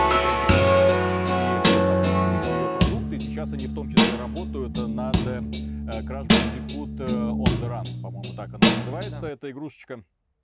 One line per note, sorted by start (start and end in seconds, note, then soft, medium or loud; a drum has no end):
0.00 0.46 F#1 medium
0.00 0.45 C#2 medium
0.00 0.46 F#2 medium
0.00 0.46 F#3 medium
0.00 0.11 A3 medium
0.00 0.10 C#4 medium
0.00 0.46 C#4 medium
0.00 0.46 E4 medium
0.00 0.46 F#4 medium
0.00 0.46 A4 medium
0.00 0.46 C#5 medium
0.00 0.47 E5 medium
0.00 0.50 E5 medium
0.00 0.11 F#5 medium
0.00 0.45 A5 medium
0.00 0.49 A5 loud
0.00 0.47 C#6 medium
0.10 0.49 E3 soft
0.10 0.49 A3 soft
0.10 0.50 C#4 medium
0.10 0.49 F#4 medium
0.10 0.49 E6 medium
0.10 ride medium
0.29 clap soft
0.49 1.61 F#2 medium
0.49 0.88 F#2 medium
0.49 0.88 C#3 medium
0.49 0.89 E3 medium
0.49 0.89 A3 medium
0.49 0.88 C#4 medium
0.49 0.87 F#4 medium
0.49 kick medium
0.49 crash medium
0.88 1.24 E3 soft
0.88 1.26 A3 medium
0.88 1.27 C#4 soft
0.88 1.27 F#4 medium
0.88 closed hi-hat medium
1.25 1.64 E3 medium
1.25 1.64 A3 medium
1.25 1.63 C#4 medium
1.25 1.63 F#4 medium
1.25 closed hi-hat medium
1.64 2.38 F#2 loud
1.64 2.05 F#2 medium
1.64 2.04 C#3 medium
1.64 2.02 E3 medium
1.64 2.03 A3 medium
1.64 2.03 C#4 medium
1.64 2.03 F#4 medium
1.64 snare medium
1.64 closed hi-hat medium
2.03 2.42 E3 medium
2.03 2.43 A3 medium
2.03 2.42 C#4 medium
2.03 2.41 F#4 medium
2.03 closed hi-hat medium
2.42 2.60 E2 medium
2.42 2.83 E3 soft
2.42 2.82 A3 soft
2.42 2.82 C#4 soft
2.42 2.81 F#4 soft
2.42 closed hi-hat medium
2.80 3.93 D2 medium
2.80 kick loud
2.80 closed hi-hat medium
3.20 closed hi-hat medium
3.59 closed hi-hat soft
3.97 4.71 D2 medium
3.97 snare medium
3.97 closed hi-hat medium
4.36 closed hi-hat medium
4.74 5.10 D2 medium
4.74 closed hi-hat medium
5.13 6.26 D2 medium
5.13 kick loud
5.13 closed hi-hat medium
5.53 closed hi-hat medium
5.91 closed hi-hat medium
6.29 7.03 D2 medium
6.29 snare medium
6.29 closed hi-hat medium
6.69 closed hi-hat medium
7.07 7.43 D2 medium
7.07 closed hi-hat medium
7.46 8.58 B1 medium
7.46 kick loud
7.46 closed hi-hat medium
7.85 closed hi-hat medium
8.23 closed hi-hat medium
8.62 9.29 B1 medium
8.62 snare medium
8.62 closed hi-hat medium
9.01 closed hi-hat medium